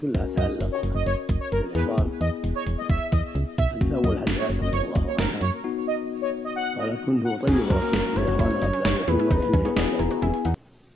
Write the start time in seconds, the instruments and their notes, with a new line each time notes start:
0.15 fm bass F#1, tine electric piano C#4 F#4 A#4, kick, closed hi-hat
0.37 fm bass F#2, analog polysynth D#5, kick, closed hi-hat
0.60 fm bass F#1, closed hi-hat
0.72 analog polysynth C#5
0.83 fm bass F#1, closed hi-hat
0.95 fm bass F#1, analog polysynth D#5
1.06 fm bass F#1, analog polysynth C#5, closed hi-hat
1.29 fm bass F#1, kick, closed hi-hat
1.41 analog polysynth C#5
1.52 fm bass F#1, analog polysynth A#4, closed hi-hat
1.75 fm bass E2, tine electric piano B3 E4 G#4, analog polysynth B4, closed hi-hat
1.98 fm bass E1, kick, closed hi-hat
2.21 fm bass E2, analog polysynth D#5, closed hi-hat
2.44 fm bass E1, closed hi-hat
2.55 analog polysynth C#5
2.67 fm bass E1, closed hi-hat
2.78 analog polysynth D#5
2.90 fm bass E1, analog polysynth E5, kick, closed hi-hat
3.12 fm bass E2, analog polysynth D#5, kick, closed hi-hat
3.35 fm bass C#2, closed hi-hat
3.58 fm bass B1, analog polysynth E5, kick, closed hi-hat
3.81 fm bass F#1, tine electric piano A#3 C#4 F#4, kick, closed hi-hat
4.04 fm bass F#2, analog polysynth D#5, kick, closed hi-hat
4.27 fm bass F#1, snare, closed hi-hat
4.38 analog polysynth C#5
4.50 fm bass F#1, closed hi-hat
4.61 fm bass F#1, analog polysynth D#5
4.73 fm bass F#1, analog polysynth C#5, closed hi-hat
4.95 fm bass F#1, kick, closed hi-hat
5.07 analog polysynth C#5
5.18 fm bass F#1, analog polysynth A#4, snare, closed hi-hat
5.41 fm bass F#2, analog polysynth C#5, closed hi-hat
5.64 tine electric piano B3 D#4 F#4
5.87 analog polysynth D#5
6.22 analog polysynth C#5
6.44 analog polysynth D#5
6.56 analog polysynth F#5
6.79 analog polysynth D#5
7.25 analog polysynth F#5
7.47 fm bass F#1, tine electric piano A#3 C#4 F#4, synth arpeggio sound D#4, analog synth lead G#4, kick, closed hi-hat, crash
7.59 closed hi-hat
7.70 fm bass F#2, synth arpeggio sound C#4, analog synth lead A#4, kick, closed hi-hat
7.82 tine electric piano A#3 C#4 F#4, synth arpeggio sound C#4, closed hi-hat
7.93 fm bass F#1, tine electric piano A#3 C#4 F#4, synth arpeggio sound D#4, snare, closed hi-hat
8.05 closed hi-hat
8.16 fm bass F#1, synth arpeggio sound E4, analog synth lead C#5, closed hi-hat
8.27 fm bass F#1, synth arpeggio sound F#4, closed hi-hat
8.39 fm bass F#1, synth arpeggio sound E4, analog synth lead C#5, kick, closed hi-hat
8.50 closed hi-hat
8.62 fm bass F#1, synth arpeggio sound D#4, closed hi-hat
8.73 synth arpeggio sound C#4, closed hi-hat
8.85 fm bass F#1, synth arpeggio sound D#4, snare, closed hi-hat
8.96 closed hi-hat
9.08 fm bass E2, tine electric piano B3 E4 G#4, synth arpeggio sound E4, analog synth lead B4, closed hi-hat
9.19 synth arpeggio sound E4, closed hi-hat
9.31 fm bass E1, synth arpeggio sound D#4, kick, closed hi-hat
9.42 closed hi-hat
9.54 fm bass E2, synth arpeggio sound C#4, kick, closed hi-hat
9.65 tine electric piano B3 E4 G#4, synth arpeggio sound C#4, closed hi-hat
9.77 fm bass E1, tine electric piano B3 E4 G#4, synth arpeggio sound D#4, snare, closed hi-hat
9.88 closed hi-hat
9.99 fm bass E1, synth arpeggio sound E4, tine electric piano A#5, closed hi-hat
10.11 synth arpeggio sound F#4, closed hi-hat
10.22 fm bass E1, synth arpeggio sound E4, tine electric piano G#5, closed hi-hat
10.34 closed hi-hat
10.45 fm bass E2, synth arpeggio sound D#4, tine electric piano F#5, closed hi-hat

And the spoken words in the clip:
كلها تعلق بالإحرام. الحديث الأول حديث عائشة رضي الله عنها قالت كنت أطيب رسول الله بالإحرام قبل أن يحرم ولحله قبل أن يطوف.